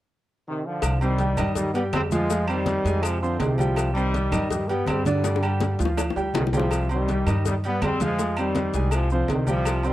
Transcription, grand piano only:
1.02 C4 C5 C6
1.20 G3 G4 G5
1.38 D#3 D#4 D#5
1.75 G3 G4 G5
2.12 F3 F4 F5
2.30 F3 F4 F5
2.49 C4 C5 C6
2.86 G#3 G#4 G#5
3.23 C4 C5 C6
3.59 G3 G4 G5
3.96 C4 C5 C6
4.14 G3 G4 G5
4.32 D#3 D#4 D#5
4.69 G3 G4 G5
5.06 D3 D4 D5
5.24 D3 D4 D5
5.43 G3 G4 G5
5.80 F3 F4 F5
6.16 G3 G4 G5
6.53 G3 G4 G5
6.91 C4 C5 C6
7.10 G3 G4 G5
7.28 D#3 D#4 D#5
7.65 G3 G4 G5
8.01 F3 F4 F5
8.19 F3 F4 F5
8.38 C4 C5 C6
8.75 G#3 G#4 G#5
9.12 C4 C5 C6
9.47 G3 G4 G5
9.84 C4 C5 C6

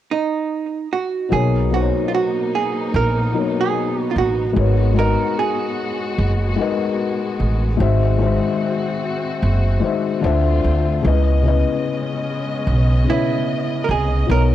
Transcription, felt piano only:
1.29 B2 F#3 D#4
1.33 A#4 C#5
1.70 B2 F#3 D#4
1.74 A#4 C5
1.82 C#5
3.32 B2 F#3 D#4
3.36 A#4 C#5
4.53 G#3 D#4 F#4 A#4
4.58 B4 C#5
4.94 G#3 D#4 F#4 A#4
4.98 B3 D#5
6.56 G#3 D#4 F#4 A#4
6.61 B4 D#5
7.77 D#3 G#3 F#4
7.81 C5 E5
8.18 D#3 G#3 F#4
8.22 C5 E5
9.80 D#3 G#3 F#4
9.84 C5 E5
10.21 D3 D4 F4 C5
10.26 E5
11.02 C#3 C#4 E4
11.06 B4 D#5
11.43 C#3 C#4 E4
11.47 B4 D#5
13.04 C#3 C#4 E4
13.09 B4 C#5
14.27 B2 B3 D#4
14.31 A#4 C#5

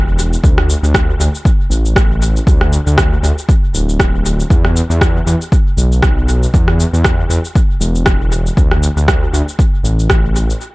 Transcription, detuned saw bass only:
Already playing: E1
0.44 D2
0.83 D2
1.19 D2
1.70 A1
2.47 D2
2.86 D2
3.23 D2
3.74 D1
4.50 E2
4.90 E2
5.26 E2
5.77 B1
6.54 E2
6.93 E2
7.30 E2
7.80 E1
8.57 D2
8.96 D2
9.33 D2
9.84 A1

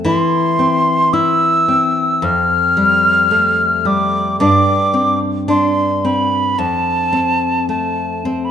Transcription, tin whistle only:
0.08 C6
1.13 E6
2.24 F6
3.87 D6
4.40 D6
5.50 C6
6.06 B5
6.59 A5
7.69 A5
8.45 B5

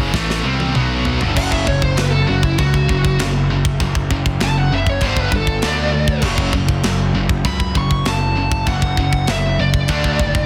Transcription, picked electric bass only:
Already playing: F#1
0.14 A1
0.45 C2
0.76 B1
1.23 G1
1.37 F#1
1.67 F#1
1.97 F#1
2.29 F#1
2.58 C#2
2.89 F#1
3.20 F#1
3.80 F#1
4.11 F#1
4.41 F#1
4.71 F#1
5.02 G1
5.32 G1
5.64 D2
6.22 F#1
6.53 F#1
6.84 F#1
7.14 F#1
7.45 C#2
7.76 F#1
8.06 F#1
8.67 F#1
8.98 F#1
9.28 F#1
9.59 F#1
9.89 D2
10.20 F#1

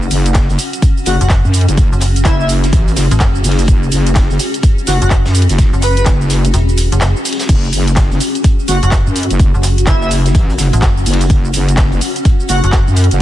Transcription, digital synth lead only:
1.06 F#4
1.21 F#4
2.25 E4
2.40 E4
4.87 F#4
5.02 F#4
5.82 B4
5.97 B4
8.68 F#4
8.83 F#4
9.87 E4
10.02 E4
12.49 F#4
12.64 F#4

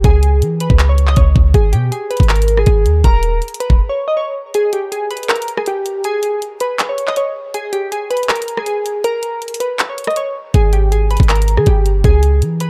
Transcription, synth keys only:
0.05 G#4
0.61 B4
0.89 C#5
1.08 D#5
1.17 C#5
1.54 G#4
1.73 G4
1.92 G#4
2.10 B4
2.29 A#4
2.59 G#4
2.66 G#4
3.04 A#4
3.60 B4
3.89 C#5
4.08 D#5
4.17 C#5
4.55 G#4
4.73 G4
4.92 G#4
5.11 B4
5.29 A#4
5.57 G#4
5.67 G4
6.05 G#4
6.61 B4
6.89 C#5
7.08 D#5
7.17 C#5
7.54 G#4
7.73 G4
7.92 G#4
8.10 B4
8.29 A#4
8.59 G#4
8.67 G#4
9.04 A#4
9.60 B4
9.89 C#5
10.08 D#5
10.17 C#5
10.55 G#4
10.73 G4
10.92 G#4
11.11 B4
11.29 A#4
11.57 G#4
11.67 G4
12.05 G#4
12.61 B4

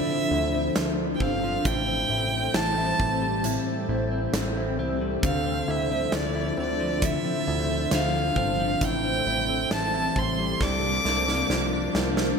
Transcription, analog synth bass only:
0.31 D2
0.76 D2
1.21 G1
1.65 A1
2.10 A1
2.54 A1
2.99 A1
3.89 A1
4.33 A1
4.78 C2
5.23 D2
5.68 D2
6.12 D2
6.58 D2
7.48 D2
7.92 D2
8.36 G1
8.82 A1
9.26 A1
9.71 A1
10.16 A1
10.61 C2
11.05 C2
11.50 C2
11.95 C2

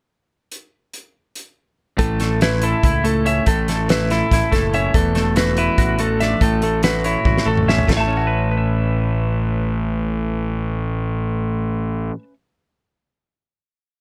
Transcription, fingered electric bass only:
1.99 A1
2.83 C#2
3.47 A1
4.31 A1
4.52 F#1
4.94 E1
5.78 A1
6.41 A1
7.25 A1
7.46 A1
7.88 A1

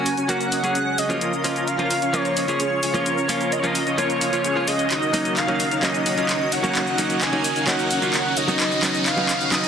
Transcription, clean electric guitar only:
0.28 F#3 A#3 C#4 F#4
0.63 F#3 A#3 C#4 G#4
1.09 F3 A#3 C#4 F4
1.44 F3 A#3 C#4 F4
1.78 F3 A#3 C#4 F4
2.13 F3 A#3 C#4 F4
2.48 F3 A#3 C#4 G#4
2.94 F3 A#3 C#4 F4
3.28 F3 A#3 C#4 F4
3.63 F3 A#3 C#4 F4
3.98 F3 A#3 C#4 F4
4.32 F3 A#3 C#4 F4
4.55 F3 A#3 C#4 F4
5.13 F#3 A#3 C#4 D#4
5.47 F#3 A#3 C#4 D#4
5.82 F#3 A#3 C#4 D#4
6.17 F#3 A#3 C#4 F4
6.63 F#3 A#3 C#4 D#4
6.98 F#3 A#3 C#4 D#4
7.32 F#3 A#3 C#4 D#4
7.67 F#3 A#3 C#4 D#4
8.01 F#3 A#3 C#4 F4
8.48 F#3 B3 C#4 D#4
8.82 F#3 B3 C#4 D#4
9.17 F#3 B3 C#4 D#4
9.51 F#3 B3 C#4 D#4

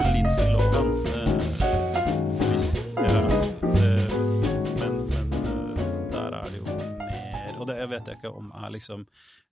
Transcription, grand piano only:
0.05 F5
0.25 D#5
0.39 D5
0.59 B4
0.72 B3 D4 F4 G#4 A#4
1.26 D#3 G#3 C#4 F#4
1.61 F#4 C#5 D#5 F#5
1.95 F4 F5
2.07 D#3 G#3 C#4 F#4
2.40 D#3 G#3 C#4 F#4
2.97 F4 G#4 B4 F5
3.09 G#3 A#3 C#4 E4
3.31 D#4 G#4 B4 D#5
3.62 F3 A#3 D#4 G4
4.11 B3 F#4 G#4 B4
4.43 D#3 G#3 C#4 F#4 C#5
4.81 B3 F#4 G#4 B4
5.31 G#3 B3 D4 F4
5.46 A#3 D4 F4 A#4
5.79 D3 G#3 B3 C#4 F4 C#5
6.13 B3 E4 G#4 B4
6.65 D#3 G#3 C#4 F#4 D5
6.81 D#5
7.00 F5
7.13 F#5
7.34 G#5
7.45 D#3 G#3 C#4 F#4 A5
7.67 C#5
7.80 F#5
7.99 G#3 B3 D4 F4 A5
8.13 G#5
8.34 B5
8.43 C#6
8.47 D6
8.69 B5
9.34 F#3 B3 E4 G#4

